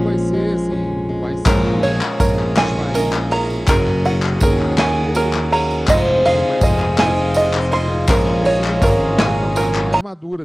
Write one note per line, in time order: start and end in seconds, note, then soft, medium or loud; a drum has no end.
0.00 1.42 A#1 medium
0.00 0.72 A#2 medium
0.00 1.41 F3 medium
0.00 0.33 G#3 soft
0.00 0.71 C#4 medium
0.00 1.42 G#4 medium
0.34 1.08 G#3 soft
0.71 1.45 F2 medium
0.71 1.41 C#4 medium
1.09 3.68 G#3 medium
1.45 3.64 A#1 medium
1.45 1.80 A#1 medium
1.45 2.19 A#2 medium
1.45 3.64 A#2 medium
1.45 1.80 F3 medium
1.45 2.17 F3 medium
1.45 2.20 G#3 medium
1.45 10.01 G#3 medium
1.45 1.80 A#3 medium
1.45 1.80 C#4 medium
1.45 2.20 C#4 loud
1.45 5.85 C#4 medium
1.45 3.66 F4 medium
1.45 1.80 G#4 medium
1.45 2.21 G#4 medium
1.45 2.19 A#4 loud
1.45 5.85 A#4 medium
1.45 1.81 C#5 loud
1.45 kick loud
1.45 clap loud
1.45 crash loud
1.45 tambourine medium
1.65 clap soft
1.82 2.00 A#1 medium
1.82 2.17 F3 medium
1.82 2.17 A#3 medium
1.82 2.17 C#4 medium
1.82 2.17 G#4 medium
1.82 2.17 C#5 medium
1.82 3.31 C#5 medium
1.82 ride medium
1.82 tambourine soft
2.01 clap medium
2.19 3.64 A#1 medium
2.19 2.56 F3 medium
2.19 2.53 F3 medium
2.19 2.56 G#3 medium
2.19 2.53 A#3 medium
2.19 2.54 C#4 medium
2.19 2.56 C#4 medium
2.19 2.54 G#4 medium
2.19 2.55 G#4 medium
2.19 2.94 A#4 medium
2.19 2.54 C#5 loud
2.19 kick medium
2.19 ride medium
2.19 tambourine loud
2.39 clap soft
2.56 3.31 A#2 medium
2.56 2.91 F3 medium
2.56 3.30 F3 medium
2.56 3.31 G#3 medium
2.56 2.91 A#3 medium
2.56 3.30 C#4 medium
2.56 2.91 C#4 medium
2.56 3.30 G#4 medium
2.56 2.91 G#4 medium
2.56 2.91 C#5 medium
2.56 3.68 G#5 loud
2.56 snare loud
2.56 clap medium
2.56 ride medium
2.94 3.28 F3 medium
2.94 3.28 A#3 medium
2.94 3.29 C#4 medium
2.94 3.29 G#4 medium
2.94 3.68 A#4 medium
2.94 3.29 D#5 medium
2.94 ride medium
2.94 tambourine loud
3.13 clap medium
3.30 3.65 F3 medium
3.30 3.66 G#3 soft
3.30 3.65 A#3 medium
3.30 3.66 C#4 medium
3.30 3.65 C#4 medium
3.30 3.67 G#4 medium
3.30 3.65 G#4 medium
3.30 3.65 C#5 loud
3.30 3.68 A#5 medium
3.30 ride medium
3.50 tambourine soft
3.66 4.37 F#1 loud
3.66 5.85 F#1 medium
3.66 5.85 F#2 medium
3.66 4.40 F#3 medium
3.66 4.02 F#3 loud
3.66 4.41 A#3 medium
3.66 4.02 A#3 medium
3.66 4.41 C#4 loud
3.66 4.02 C#4 medium
3.66 4.43 G#4 loud
3.66 4.02 G#4 loud
3.66 4.42 A#4 loud
3.66 4.02 C#5 loud
3.66 kick loud
3.66 clap medium
3.66 ride medium
3.66 tambourine loud
3.70 5.88 F#4 medium
3.86 clap soft
4.04 4.38 F#3 medium
4.04 4.39 A#3 medium
4.04 4.39 C#4 medium
4.04 4.39 G#4 medium
4.04 4.39 C#5 loud
4.04 5.52 F#5 medium
4.04 ride medium
4.04 tambourine soft
4.22 clap medium
4.40 5.85 D#2 medium
4.40 4.78 F#3 medium
4.40 4.76 F#3 medium
4.40 4.77 A#3 medium
4.40 4.76 A#3 medium
4.40 4.76 C#4 medium
4.40 4.77 C#4 medium
4.40 4.76 G#4 medium
4.40 5.15 A#4 medium
4.40 4.76 C#5 medium
4.40 kick medium
4.40 ride medium
4.40 tambourine loud
4.59 clap soft
4.77 5.12 F#3 medium
4.77 5.52 F#3 medium
4.77 5.52 A#3 medium
4.77 5.12 A#3 medium
4.77 5.51 C#4 medium
4.77 5.12 C#4 medium
4.77 5.50 G#4 medium
4.77 5.13 G#4 medium
4.77 5.13 C#5 medium
4.77 5.89 G#5 loud
4.77 snare loud
4.77 clap medium
4.77 ride medium
5.14 5.49 F#3 medium
5.14 5.49 A#3 medium
5.14 5.49 C#4 medium
5.14 5.49 G#4 medium
5.14 5.89 A#4 medium
5.14 5.49 C#5 medium
5.14 ride medium
5.14 tambourine loud
5.33 clap medium
5.51 5.85 F#3 medium
5.51 5.86 A#3 medium
5.51 5.88 A#3 soft
5.51 5.86 C#4 medium
5.51 5.88 C#4 medium
5.51 5.88 G#4 medium
5.51 5.86 G#4 medium
5.51 5.86 C#5 loud
5.51 5.86 F5 medium
5.51 5.89 A#5 medium
5.51 ride medium
5.71 tambourine soft
5.87 6.22 F1 loud
5.87 8.06 F1 medium
5.87 6.62 F2 loud
5.87 8.06 F2 medium
5.87 6.62 C3 loud
5.87 6.59 D#3 medium
5.87 6.23 F3 loud
5.87 6.61 G#3 medium
5.87 6.61 C4 loud
5.87 6.23 C4 medium
5.87 8.07 D#4 medium
5.87 6.23 D#4 medium
5.87 10.01 F4 medium
5.87 6.23 G#4 loud
5.87 6.62 G#4 loud
5.87 8.07 C5 loud
5.87 6.23 C5 loud
5.87 6.62 D#5 loud
5.87 kick loud
5.87 clap medium
5.87 ride medium
5.87 tambourine loud
6.06 clap soft
6.25 6.42 F1 loud
6.25 6.59 F3 medium
6.25 6.60 C4 medium
6.25 6.59 D#4 medium
6.25 6.60 G#4 medium
6.25 6.60 C5 loud
6.25 7.73 F5 medium
6.25 ride medium
6.25 tambourine soft
6.60 8.05 F1 medium
6.60 6.98 D#3 medium
6.60 6.96 F3 medium
6.60 6.98 G#3 medium
6.60 6.98 C4 medium
6.60 6.96 C4 medium
6.60 6.96 D#4 medium
6.60 6.97 G#4 medium
6.60 6.97 C5 loud
6.60 7.36 D#5 medium
6.60 kick medium
6.60 ride medium
6.60 tambourine loud
6.80 clap soft
6.98 7.73 F2 medium
6.98 7.73 C3 medium
6.98 7.72 D#3 medium
6.98 7.32 F3 medium
6.98 7.72 G#3 medium
6.98 7.32 C4 medium
6.98 7.71 C4 medium
6.98 7.33 D#4 medium
6.98 7.71 G#4 medium
6.98 7.33 G#4 medium
6.98 7.33 C5 medium
6.98 8.09 G#5 loud
6.98 snare loud
6.98 clap medium
6.98 ride medium
7.34 7.69 F3 medium
7.34 7.69 C4 medium
7.34 7.69 D#4 medium
7.34 7.69 G#4 medium
7.34 7.69 C5 medium
7.34 8.10 D#5 medium
7.34 ride medium
7.34 tambourine loud
7.53 clap medium
7.71 8.08 D#3 soft
7.71 8.06 F3 medium
7.71 8.07 G#3 medium
7.71 8.06 C4 medium
7.71 8.09 C4 medium
7.71 8.06 D#4 medium
7.71 8.08 G#4 medium
7.71 8.06 G#4 medium
7.71 8.06 C5 loud
7.71 8.09 C6 medium
7.71 ride medium
8.07 10.01 A#1 medium
8.07 8.78 A#1 loud
8.07 8.82 A#2 medium
8.07 10.01 A#2 medium
8.07 8.81 F3 loud
8.07 8.43 F3 loud
8.07 8.82 G#3 medium
8.07 8.43 A#3 medium
8.07 8.43 C#4 medium
8.07 10.01 C#4 medium
8.07 8.82 C#4 medium
8.07 8.83 G#4 loud
8.07 8.43 G#4 medium
8.07 10.01 A#4 loud
8.07 8.82 A#4 loud
8.07 8.43 C#5 loud
8.07 kick loud
8.07 clap loud
8.07 ride medium
8.07 tambourine loud
8.28 clap soft
8.44 8.79 F3 medium
8.44 8.79 A#3 medium
8.44 8.79 C#4 medium
8.44 8.80 G#4 medium
8.44 9.93 C#5 medium
8.44 8.80 D#5 loud
8.44 ride medium
8.44 tambourine soft
8.64 clap medium
8.81 10.01 G#1 loud
8.81 9.16 F3 medium
8.81 9.19 F3 medium
8.81 9.19 G#3 medium
8.81 9.16 A#3 medium
8.81 9.16 C#4 medium
8.81 9.18 C#4 medium
8.81 9.16 G#4 medium
8.81 9.18 G#4 medium
8.81 9.56 A#4 medium
8.81 9.16 C#5 medium
8.81 kick medium
8.81 clap soft
8.81 ride medium
8.81 tambourine medium
9.19 9.93 A#2 medium
9.19 9.53 F3 medium
9.19 9.93 F3 medium
9.19 9.94 G#3 medium
9.19 9.53 A#3 medium
9.19 9.53 C#4 medium
9.19 9.92 C#4 medium
9.19 9.53 G#4 medium
9.19 9.92 G#4 medium
9.19 9.53 C#5 medium
9.19 10.01 G#5 loud
9.19 snare loud
9.19 clap loud
9.19 ride medium
9.55 9.90 F3 medium
9.55 9.90 A#3 medium
9.55 9.90 C#4 medium
9.55 9.90 G#4 medium
9.55 10.01 A#4 medium
9.55 9.90 C#5 medium
9.55 clap soft
9.55 ride medium
9.55 tambourine loud
9.75 clap medium
9.92 10.01 F3 medium
9.92 10.01 G#3 soft
9.92 10.01 A#3 medium
9.92 10.01 C#4 medium
9.92 10.01 G#4 medium
9.92 10.01 C#5 medium
9.92 10.01 A#5 medium
9.92 ride medium